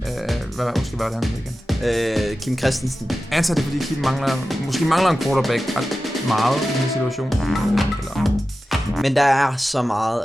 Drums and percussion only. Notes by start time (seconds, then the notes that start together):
0.05 open hi-hat
0.18 closed hi-hat
0.29 kick, snare, closed hi-hat
0.42 closed hi-hat
0.52 open hi-hat
0.76 kick, snare, closed hi-hat
0.89 closed hi-hat
0.99 open hi-hat
1.12 closed hi-hat
1.22 kick, snare, closed hi-hat
1.35 closed hi-hat
1.46 open hi-hat
1.59 closed hi-hat
1.69 kick, snare, closed hi-hat
1.82 closed hi-hat
1.93 open hi-hat
2.06 closed hi-hat
2.16 kick, snare, closed hi-hat
2.29 closed hi-hat
2.40 open hi-hat
2.53 closed hi-hat
2.63 kick, snare, closed hi-hat
2.76 closed hi-hat
2.87 open hi-hat
3.00 closed hi-hat
3.10 kick, snare, closed hi-hat
3.23 closed hi-hat
3.33 open hi-hat
3.47 closed hi-hat
3.57 kick, snare, closed hi-hat
3.70 closed hi-hat
3.80 snare, open hi-hat
3.93 closed hi-hat
4.04 kick, snare, closed hi-hat
4.17 closed hi-hat
4.27 snare, open hi-hat
4.51 kick, snare, closed hi-hat
4.64 closed hi-hat
4.74 snare, open hi-hat
4.87 closed hi-hat
4.97 kick, snare, closed hi-hat
5.10 closed hi-hat
5.21 snare, open hi-hat
5.34 closed hi-hat
5.44 kick, snare, closed hi-hat
5.57 snare, closed hi-hat
5.68 snare, open hi-hat
5.81 snare, closed hi-hat
5.91 kick, snare, closed hi-hat
6.04 snare, closed hi-hat
6.15 snare, open hi-hat
6.28 snare, closed hi-hat
6.38 kick, snare, closed hi-hat
6.45 snare
6.51 snare, closed hi-hat
6.56 snare
6.62 snare, open hi-hat
6.68 snare
6.75 snare, closed hi-hat
6.80 snare
7.32 kick, closed hi-hat, crash
7.45 closed hi-hat
7.55 open hi-hat, high woodblock
7.68 closed hi-hat
7.79 kick, clap, closed hi-hat
7.92 closed hi-hat, high woodblock
8.02 open hi-hat
8.26 kick, closed hi-hat
8.39 closed hi-hat
8.49 open hi-hat
8.62 closed hi-hat
8.73 kick, clap, closed hi-hat
8.86 closed hi-hat
8.96 open hi-hat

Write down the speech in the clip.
Øh, hvad, undskyld, hvad var det, han hed igen? øh, Kim Christensen. Jeg antager, det er fordi, Kim mangler... Måske mangler en quarterback ret meget i den her situation. Øh, eller... Men der er så meget.